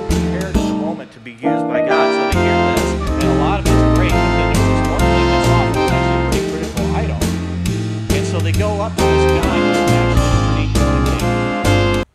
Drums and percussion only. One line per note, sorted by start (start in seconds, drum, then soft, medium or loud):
0.10 snare medium
0.10 hi-hat pedal medium
0.10 ride medium
0.41 ride medium
0.54 kick medium
0.54 crash medium
2.32 ride medium
2.77 snare medium
2.77 hi-hat pedal medium
2.77 ride medium
3.07 kick medium
3.07 ride soft
3.21 ride medium
3.66 snare medium
3.66 hi-hat pedal medium
3.66 ride medium
3.96 ride medium
4.09 ride medium
4.54 snare medium
4.54 hi-hat pedal medium
4.54 ride medium
4.85 ride medium
4.99 ride medium
5.44 snare medium
5.44 hi-hat pedal medium
5.44 ride medium
5.74 ride medium
5.88 ride medium
6.32 snare medium
6.32 hi-hat pedal medium
6.32 ride medium
6.47 snare soft
6.62 snare soft
6.77 ride medium
7.21 snare medium
7.21 hi-hat pedal medium
7.21 ride medium
7.66 ride medium
8.10 snare medium
8.10 hi-hat pedal medium
8.10 ride medium
8.40 ride soft
8.54 ride medium
8.98 snare medium
8.98 hi-hat pedal medium
8.98 ride medium
9.29 ride medium
9.43 ride medium
9.73 snare medium
9.87 snare medium
9.87 hi-hat pedal medium
9.87 ride medium
10.17 kick loud
10.17 crash medium
10.75 snare medium
10.75 hi-hat pedal medium
10.75 ride medium
11.06 snare soft
11.06 ride medium
11.19 ride medium
11.65 snare medium
11.65 hi-hat pedal medium
11.65 ride medium
11.94 ride medium